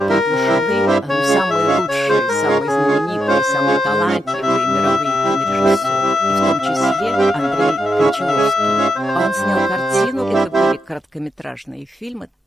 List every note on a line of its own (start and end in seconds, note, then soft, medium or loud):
0.00 0.19 G2 medium
0.08 0.18 G3 medium
0.08 0.18 C4 medium
0.08 0.19 E4 medium
0.08 0.85 A#4 loud
0.30 0.59 C3 medium
0.47 0.58 G3 medium
0.47 0.58 C4 medium
0.47 0.58 E4 medium
0.68 0.98 G2 medium
0.87 0.98 G3 medium
0.87 0.97 C4 medium
0.87 0.98 E4 loud
1.08 1.37 C#3 medium
1.08 1.50 C#5 loud
1.28 1.38 G#3 medium
1.28 1.38 C#4 medium
1.28 1.39 F4 medium
1.48 1.78 G#2 medium
1.48 1.86 E5 loud
1.67 1.77 G#3 medium
1.67 1.77 C#4 medium
1.67 1.78 F4 medium
1.88 2.18 C#3 medium
1.88 2.07 C#5 loud
2.09 2.18 G#3 medium
2.09 2.19 C#4 medium
2.09 2.19 F4 medium
2.09 2.29 C5 loud
2.29 2.58 G#2 medium
2.29 2.59 A#4 loud
2.47 2.57 G#3 medium
2.47 2.57 C#4 medium
2.47 2.58 F4 medium
2.60 2.67 A#4 medium
2.67 2.97 C#3 medium
2.67 3.06 G#4 loud
2.87 2.97 G#3 medium
2.87 2.97 C#4 medium
2.87 2.98 F4 medium
3.07 3.37 G#2 medium
3.07 3.21 G#4 medium
3.21 3.27 C#5 medium
3.28 3.37 G#3 medium
3.28 3.38 C#4 medium
3.28 3.38 F4 medium
3.28 4.02 C5 loud
3.49 3.77 C#3 medium
3.66 3.76 G#3 medium
3.66 3.76 C#4 medium
3.66 3.76 F4 medium
3.87 4.16 G#2 medium
4.07 4.16 G#3 medium
4.07 4.16 C#4 medium
4.07 4.17 F4 medium
4.26 4.55 C3 medium
4.26 4.33 E5 medium
4.34 4.40 C#5 medium
4.43 4.56 G3 medium
4.43 5.02 E5 loud
4.47 4.56 C4 medium
4.47 4.56 E4 medium
4.67 4.95 G2 medium
4.85 4.95 G3 medium
4.85 4.95 C4 medium
4.85 4.95 E4 medium
5.05 5.35 C3 medium
5.05 5.83 E5 loud
5.24 5.34 G3 medium
5.24 5.34 C4 medium
5.24 5.34 E4 medium
5.44 5.73 G2 medium
5.64 5.74 G3 medium
5.64 5.74 C4 medium
5.64 5.74 E4 loud
5.82 6.12 C3 medium
5.82 6.57 E5 loud
6.02 6.12 G3 medium
6.02 6.13 C4 medium
6.02 6.13 E4 medium
6.21 6.51 G2 medium
6.41 6.51 G3 loud
6.41 6.51 C4 medium
6.41 6.52 E4 loud
6.59 6.90 C3 medium
6.59 6.68 E5 medium
6.65 6.75 F5 medium
6.76 6.90 G3 medium
6.76 6.84 E5 medium
6.80 6.91 C4 medium
6.80 6.91 E4 medium
6.80 6.92 F5 medium
6.91 6.99 E5 medium
6.98 7.29 G2 medium
6.98 7.07 F5 medium
7.06 7.15 E5 medium
7.13 7.22 F5 medium
7.18 7.29 G3 medium
7.18 7.29 C4 medium
7.18 7.29 G4 medium
7.18 7.30 E5 medium
7.28 7.37 F5 medium
7.38 7.68 C#3 medium
7.38 7.46 E5 medium
7.44 7.53 F5 medium
7.51 7.60 E5 medium
7.59 7.69 G#3 medium
7.59 7.69 C#4 medium
7.59 7.70 F4 medium
7.59 7.68 F5 loud
7.68 7.76 E5 medium
7.77 8.08 G#2 medium
7.77 7.85 F5 medium
7.85 7.93 E5 medium
7.91 7.99 F5 medium
7.99 8.09 G#3 medium
7.99 8.09 C#4 medium
7.99 8.09 E4 medium
7.99 8.07 E5 medium
8.05 8.14 F5 medium
8.13 8.22 E5 medium
8.18 8.47 C#3 medium
8.18 8.29 F5 medium
8.28 8.97 E5 loud
8.36 8.47 G#3 medium
8.36 8.47 C#4 medium
8.36 8.48 G#4 medium
8.58 8.87 G#2 medium
8.78 8.87 G#3 medium
8.78 8.87 C#4 medium
8.78 8.88 F4 medium
8.96 9.26 C3 medium
8.96 9.02 C5 medium
9.03 9.10 C#5 medium
9.08 10.09 C5 medium
9.18 9.27 G3 medium
9.18 9.27 C4 medium
9.18 9.27 E4 medium
9.36 9.65 G2 medium
9.56 9.65 G3 medium
9.56 9.65 C4 medium
9.56 9.66 E4 medium
9.76 10.04 C3 medium
9.93 10.03 G3 loud
9.93 10.04 C4 medium
9.93 10.04 G4 loud
10.15 10.43 G2 medium
10.34 10.43 G3 medium
10.34 10.43 C4 medium
10.34 10.44 E4 medium
10.54 10.71 G3 medium
10.54 10.71 C4 medium
10.54 10.71 E4 medium
10.54 10.72 C5 medium